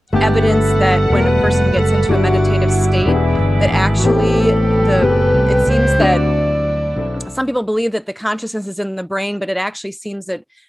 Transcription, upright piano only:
0.13 1.07 G2 soft
0.13 1.01 A3 medium
0.13 1.02 B3 soft
0.13 1.02 G4 medium
0.13 1.02 F#5 soft
1.12 2.00 A3 medium
1.12 2.00 B3 soft
1.12 2.00 F#4 soft
1.12 2.01 A4 medium
2.09 3.03 G2 soft
2.09 2.97 G3 medium
2.09 2.98 D4 medium
2.09 2.98 E4 medium
2.09 2.98 F#4 medium
3.07 4.01 E3 medium
3.07 3.95 B3 medium
3.07 3.95 D4 medium
3.07 3.95 E4 medium
3.07 3.14 G4 medium
3.15 3.99 G#4 medium
4.04 4.98 A2 medium
4.04 4.93 B3 medium
4.04 4.93 C4 medium
4.04 4.93 G4 medium
4.04 4.93 A4 medium
5.01 5.90 B3 medium
5.01 5.90 C4 soft
5.01 5.90 G4 medium
5.01 5.09 G#4 soft
5.09 5.94 A4 medium
5.99 6.93 D3 soft
5.99 6.88 C4 medium
5.99 6.88 D4 medium
5.99 6.88 E4 medium
5.99 6.88 F#4 medium
6.96 7.84 C4 medium
6.96 7.85 D4 medium
6.96 7.85 E4 medium
6.96 7.86 A4 medium

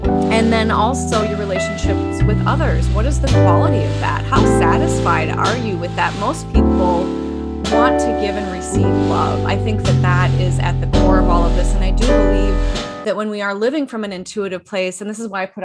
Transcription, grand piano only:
0.00 4.34 G3 soft
0.00 0.28 A4 soft
0.05 4.37 B3 soft
0.05 1.82 D4 soft
0.05 4.38 F#5 medium
1.20 1.51 E5 medium
1.56 1.89 E5 medium
1.84 3.33 D4 soft
1.84 4.35 E4 soft
1.84 3.33 G4 soft
3.34 4.36 D4 medium
3.34 4.35 G4 medium
3.34 4.36 B4 medium
3.34 4.35 D5 medium
4.36 6.55 G3 soft
4.36 6.54 A3 soft
4.36 4.43 C4 soft
4.36 6.55 E4 medium
4.43 5.10 C4 medium
4.43 5.10 G4 medium
4.43 5.10 A4 medium
4.43 5.10 C5 medium
6.55 8.75 F#3 medium
6.55 8.73 A3 medium
6.55 8.76 C4 soft
6.55 8.76 E4 medium
7.72 8.75 D4 medium
7.72 8.75 F#4 medium
7.72 8.75 A4 medium
7.72 8.75 D5 medium
8.71 10.92 G3 soft
8.71 10.93 A3 soft
8.79 8.82 B3 soft
8.79 10.93 D4 soft
8.83 9.50 B3 soft
8.83 9.50 F#4 soft
8.83 9.50 G4 soft
8.83 9.50 B4 medium
10.93 13.05 F#3 medium
10.93 13.05 G#3 medium
10.93 13.05 B3 medium
10.93 12.07 D4 medium
12.08 13.05 D4 medium
12.08 13.05 G#4 medium
12.08 13.05 B4 medium
12.08 13.05 D5 medium

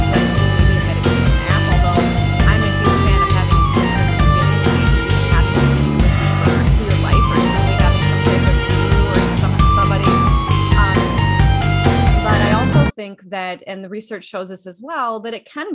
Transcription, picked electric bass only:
0.00 0.10 G1 medium
0.14 0.34 A#1 loud
0.36 0.57 G1 loud
0.59 0.80 G1 medium
0.81 1.02 G1 medium
1.04 1.25 F1 medium
1.27 muted picked electric bass stroke soft
1.49 1.91 G1 medium
1.94 2.15 A#1 medium
2.16 2.37 G1 medium
2.40 2.60 G1 loud
2.62 2.83 G1 medium
2.85 3.05 F1 medium
3.07 muted picked electric bass stroke soft
3.30 3.72 G1 loud
3.74 3.95 A#1 loud
3.97 4.18 G1 medium
4.20 4.40 G1 loud
4.41 4.62 G1 medium
4.64 4.85 F1 medium
5.09 5.51 G1 loud
5.54 5.75 C#2 medium
5.76 5.97 D2 medium
6.00 6.20 G1 loud
6.21 6.42 G1 medium
6.44 6.65 F1 medium
6.88 7.31 G1 medium
7.34 7.55 A#1 loud
7.57 7.78 G1 medium
7.80 8.01 G1 medium
8.01 8.22 G1 medium
8.24 8.45 F1 medium
8.69 9.11 G1 medium
9.14 9.35 A#1 loud
9.37 9.58 G1 medium
9.60 9.80 G1 loud
9.82 10.03 G1 medium
10.04 10.25 F1 medium
10.27 muted picked electric bass stroke soft
10.49 10.91 G1 loud
10.94 11.15 A#1 loud
11.17 11.38 G1 medium
11.40 11.60 G1 loud
11.62 11.83 G1 medium
11.85 12.05 F1 medium
12.07 muted picked electric bass stroke soft
12.28 12.71 G1 medium
12.74 12.91 C#2 loud

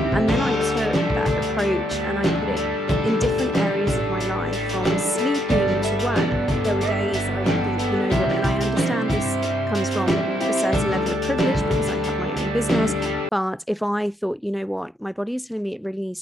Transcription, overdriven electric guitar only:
0.00 0.28 G3 medium
0.00 0.29 C4 medium
0.00 0.29 E4 medium
0.29 1.57 D3 medium
0.94 1.91 G3 medium
1.26 2.23 D4 medium
1.59 2.87 D3 medium
1.91 2.55 G3 medium
2.24 3.87 D4 medium
2.56 3.54 G3 medium
2.88 4.18 D3 medium
3.54 4.52 G3 medium
3.88 4.85 D4 medium
4.19 5.50 D3 medium
4.53 5.18 G3 medium
4.86 5.51 D4 medium
5.18 5.51 G3 medium
5.51 6.80 G3 medium
6.16 7.12 B3 medium
6.48 7.44 D4 medium
6.81 9.42 G3 medium
7.13 7.77 B3 medium
7.45 8.11 D4 medium
7.78 8.11 B3 medium
8.11 9.75 C3 medium
8.76 9.74 C4 medium
9.09 10.07 E4 medium
9.43 10.72 G3 medium
9.75 10.39 C4 medium
10.08 10.73 E4 medium
10.41 10.73 C4 medium
10.73 12.03 D3 medium
11.39 12.36 G3 medium
11.72 12.69 D4 medium
12.04 13.29 D3 medium
12.36 13.01 G3 medium
12.69 13.29 D4 medium
13.02 13.29 G3 medium

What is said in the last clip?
And then I took that approach and I put it in different areas of my life from sleeping to work. There were days I would think, you know what, and I understand this comes from a certain level of privilege because I have my own business. But if I thought, you know what, my body is telling me it really needs